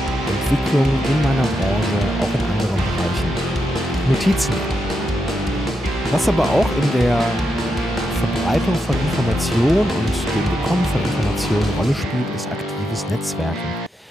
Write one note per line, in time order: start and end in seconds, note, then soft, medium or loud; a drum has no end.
0.00 0.25 C3 medium
0.00 0.25 G3 loud
0.00 0.23 C4 medium
0.00 0.25 E4 loud
0.00 0.25 G4 loud
0.08 0.25 C2 medium
0.08 kick loud
0.08 crash medium
0.25 0.44 C2 medium
0.25 0.82 C3 medium
0.25 0.83 G3 medium
0.25 0.83 C4 medium
0.25 1.03 E4 medium
0.25 1.03 G4 loud
0.25 snare loud
0.46 0.64 C2 loud
0.46 kick loud
0.46 crash medium
0.65 0.83 C3 medium
0.65 snare loud
0.83 1.03 A1 medium
0.83 1.02 C3 medium
0.83 1.03 G3 medium
0.83 1.04 C4 medium
0.83 kick loud
0.83 crash medium
1.02 1.22 A#1 loud
1.02 1.60 A#2 medium
1.02 1.62 F3 loud
1.02 1.62 A#3 loud
1.02 1.61 D4 loud
1.02 snare loud
1.23 1.58 D2 medium
1.23 kick loud
1.23 crash medium
1.44 snare loud
1.61 1.80 A#1 loud
1.61 2.18 A#2 medium
1.61 2.19 F3 medium
1.61 2.18 A#3 medium
1.61 2.58 D4 medium
1.61 kick loud
1.61 crash medium
1.82 1.99 F1 medium
1.82 snare loud
2.01 2.36 A#1 loud
2.01 kick loud
2.01 crash medium
2.19 2.58 A#2 medium
2.19 2.58 F3 medium
2.19 2.57 A#3 medium
2.19 snare loud
2.40 2.74 A#1 medium
2.40 kick loud
2.40 crash medium
2.60 snare loud
2.77 2.95 F1 loud
2.77 3.34 F2 loud
2.77 3.35 C3 loud
2.77 3.33 F3 loud
2.77 3.35 A3 loud
2.77 3.34 C4 loud
2.77 kick loud
2.77 crash medium
2.98 3.15 F1 medium
2.98 snare loud
3.17 3.34 F1 loud
3.17 kick loud
3.17 crash medium
3.34 3.53 F1 medium
3.34 3.92 F2 medium
3.34 3.93 C3 medium
3.34 3.92 F3 loud
3.34 4.12 A3 medium
3.34 4.11 C4 loud
3.34 snare loud
3.56 3.72 F1 loud
3.56 kick loud
3.56 crash medium
3.75 3.92 F2 medium
3.75 snare loud
3.93 4.11 F1 medium
3.93 4.11 F2 medium
3.93 4.12 C3 medium
3.93 4.13 F3 loud
3.93 kick loud
3.93 crash medium
4.12 4.30 G1 loud
4.12 4.68 G2 medium
4.12 4.70 D3 medium
4.12 4.72 G3 loud
4.12 4.69 B3 loud
4.12 4.70 D4 loud
4.12 snare loud
4.32 4.67 C2 loud
4.32 kick loud
4.32 crash medium
4.52 snare loud
4.69 4.88 G1 medium
4.69 5.26 G2 medium
4.69 5.27 D3 medium
4.69 5.26 G3 medium
4.69 5.66 B3 medium
4.69 5.66 D4 medium
4.69 kick loud
4.69 crash medium
4.90 5.07 D2 medium
4.90 snare loud
5.08 5.43 G1 medium
5.08 kick loud
5.08 crash medium
5.27 5.66 G2 medium
5.27 5.66 D3 medium
5.27 5.65 G3 medium
5.27 snare loud
5.47 5.86 B1 medium
5.47 kick loud
5.47 crash medium
5.67 snare loud
5.84 6.03 C2 loud
5.84 6.41 C3 medium
5.84 6.42 G3 loud
5.84 6.40 C4 medium
5.84 6.41 E4 loud
5.84 kick loud
5.84 crash medium
6.05 6.22 C2 medium
6.05 snare loud
6.24 6.41 C2 medium
6.24 kick loud
6.24 crash medium
6.41 6.60 C2 medium
6.41 6.98 C3 medium
6.41 7.00 G3 medium
6.41 6.99 C4 medium
6.41 7.18 E4 loud
6.41 snare loud
6.62 6.79 C2 loud
6.62 kick loud
6.62 crash medium
6.82 6.99 C3 loud
6.82 snare loud
6.99 7.18 A1 medium
6.99 7.18 C3 medium
6.99 7.19 G3 medium
6.99 7.20 C4 loud
6.99 kick loud
6.99 crash medium
7.19 7.37 A#1 loud
7.19 7.75 A#2 medium
7.19 7.77 F3 medium
7.19 7.77 A#3 loud
7.19 7.77 D4 loud
7.19 snare loud
7.39 7.73 D2 loud
7.39 kick loud
7.39 crash medium
7.58 snare loud
7.76 7.95 A#1 loud
7.76 8.33 A#2 medium
7.76 8.34 F3 medium
7.76 8.33 A#3 medium
7.76 8.73 D4 medium
7.76 kick loud
7.76 crash medium
7.97 8.14 F1 medium
7.97 snare loud
8.16 8.50 A#1 medium
8.16 kick loud
8.16 crash medium
8.34 8.73 A#2 medium
8.34 8.72 F3 medium
8.34 8.72 A#3 medium
8.34 snare loud
8.54 8.89 A#1 loud
8.54 kick loud
8.54 crash medium
8.75 snare loud
8.91 9.10 F1 loud
8.91 9.48 F2 medium
8.91 9.49 C3 loud
8.91 9.48 F3 loud
8.91 9.50 A3 loud
8.91 9.49 C4 loud
8.91 kick loud
8.91 crash medium
9.12 9.29 F1 loud
9.12 snare loud
9.31 9.48 F1 loud
9.31 kick loud
9.31 crash medium
9.49 9.68 F1 medium
9.49 10.06 F2 medium
9.49 10.07 C3 medium
9.49 10.06 F3 medium
9.49 10.26 A3 medium
9.49 10.26 C4 medium
9.49 snare loud
9.69 9.87 F1 loud
9.69 kick loud
9.69 crash medium
9.88 10.06 F2 medium
9.88 snare loud
10.07 10.25 F1 medium
10.07 10.25 F2 medium
10.07 10.26 C3 medium
10.07 10.27 F3 medium
10.07 kick loud
10.07 crash medium
10.26 10.44 G1 loud
10.26 10.83 G2 loud
10.26 10.84 D3 medium
10.26 10.84 G3 loud
10.26 10.83 B3 loud
10.26 10.84 D4 loud
10.26 snare loud
10.46 10.81 C2 loud
10.46 kick loud
10.46 crash medium
10.66 snare loud
10.84 11.02 G1 medium
10.84 11.41 G2 medium
10.84 11.41 D3 medium
10.84 11.40 G3 medium
10.84 11.79 B3 medium
10.84 11.80 D4 medium
10.84 kick loud
10.84 crash medium
11.04 11.21 D2 medium
11.04 snare loud
11.23 11.57 G1 loud
11.23 kick loud
11.23 snare medium
11.41 11.80 G2 medium
11.41 11.80 D3 medium
11.41 11.79 G3 loud
11.41 snare medium
11.62 11.96 G1 medium
11.62 kick loud
11.62 snare loud
11.82 snare medium
11.98 12.56 G2 medium
11.98 12.57 D3 medium
11.98 12.56 G3 medium
12.57 13.54 G2 medium
12.57 13.53 D3 medium
12.57 13.53 G3 medium
13.53 13.87 A#2 medium
13.53 13.87 F3 medium
13.53 13.87 A#3 medium